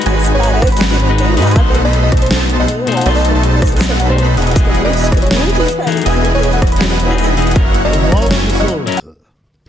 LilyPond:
<<
  \new Staff \with { instrumentName = "FM electric piano" } { \time 4/4 \key e \lydian \tempo 4 = 160 r8. cis''16 cis''16 fis''8 b''4. r8. | r8. dis''8 dis''8 c''16 r8. dis''16 dis''16 r8 fis''16~ | fis''16 dis''8 r4. r16 fis''16 c''16 c''16 r8. | r8. dis''8 dis''8 cis''16 r8. b'8. r8 |
r8. cis''16 cis''16 fis''8 b''4. r8. | r8. dis''8 dis''8 cis''16 cis''16 r8 dis''16 dis''16 r8. | }
  \new Staff \with { instrumentName = "Supersaw synth" } { \time 4/4 \key e \lydian <gis dis' fis' b' gis''>8. <gis dis' fis' b' gis''>8. <gis dis' fis' b' fis''>4 <gis dis' fis' b' ais''>4 <gis dis' fis' b' dis''>8 | <b dis' a' c'' fis''>8. <b dis' a' c'' b''>8. <b dis' a' c'' a''>4~ <b dis' a' c'' a''>16 <b dis' a' c'' fis''>16 r4 | <b dis' a' c'' a''>8. <b dis' a' c'' a''>8. <b dis' a' c'' fis''>4 <b dis' a' c'' b''>4 <b e' gis' dis'' fis''>8 | <b e' gis' dis'' fis''>8. <b e' gis' dis'' b''>8. <b e' gis' dis'' gis''>4~ <b e' gis' dis'' gis''>16 <b e' gis' dis'' fis''>16 r4 |
<b e' gis' dis'' gis''>8. <b e' gis' dis'' gis''>8. <b e' gis' dis'' fis''>4 <b e' gis' dis'' b''>4 <b e' gis' dis'' fis''>8 | <ais e' fis' cis'' fis''>8. <ais e' fis' cis'' ais''>8. <ais e' fis' cis'' gis''>4~ <ais e' fis' cis'' gis''>16 <ais e' fis' cis'' fis''>16 r4 | }
  \new Staff \with { instrumentName = "Clean electric guitar" } { \time 4/4 \key e \lydian <gis dis' fis' b'>2~ <gis dis' fis' b'>8. <gis dis' fis' b'>8. <gis dis' fis' b'>8 | <b, a dis' c'''>2.~ <b, a dis' c'''>8 <b, a dis' c''>8 | <b, a dis' c'''>2~ <b, a dis' c'''>8. <b, a dis' c''>8. r8 | <e fis' gis' dis''>2.~ <e fis' gis' dis''>8 <e dis' fis' gis'>8 |
<e fis' gis' dis''>2~ <e fis' gis' dis''>8. <e dis' fis' gis'>8. <e dis' fis' gis'>8 | <fis cis' e' ais'>2.~ <fis cis' e' ais'>8 <fis cis' e' ais'>8 | }
  \new Staff \with { instrumentName = "Detuned saw bass" } { \clef bass \time 4/4 \key e \lydian gis,,8. gis,,8. gis,,4 gis,,4 gis,8 | b,,8. b,,8. b,,4~ b,,16 b,,16 r4 | b,,8. b,,8. b,,4 b,,4 e,,8 | e,,8. e,,8. e,,4~ e,,16 e,,16 r4 |
e,,8. e,,8. e,,4 e,,4 e,,8 | fis,,8. fis,,8. fis,,4~ fis,,16 fis,,16 r4 | }
  \new DrumStaff \with { instrumentName = "Drums" } \drummode { \time 4/4 hh8 hh8 hh8 <hh bd ss>32 hh32 hh32 hh32 <hh sn>8 hh8 hh8 hho32 hh32 hh32 hh32 | <hh bd>8 hh8 hh8 <hh bd ss>32 hh32 hh32 hh32 <hh sn>8 hh8 hh8 hh32 hh32 hh32 hh32 | hh8 hh8 hh8 <hh bd ss>32 hh32 hh32 hh32 <hh sn>8 hh8 hh8 hho32 hh32 hh32 hh32 | <hh bd>8 hh8 hh8 <hh bd ss>32 hh32 hh32 hh32 <hh sn>8 hh8 hh8 hh32 hh32 hh32 hh32 |
hh8 hh8 hh8 <hh bd ss>32 hh32 hh32 hh32 <hh sn>8 hh8 hh8 hho32 hh32 hh32 hh32 | <hh bd>8 hh8 hh8 <hh bd ss>32 hh32 hh32 hh32 sn8 hh8 hh8 hh32 hh16. | }
>>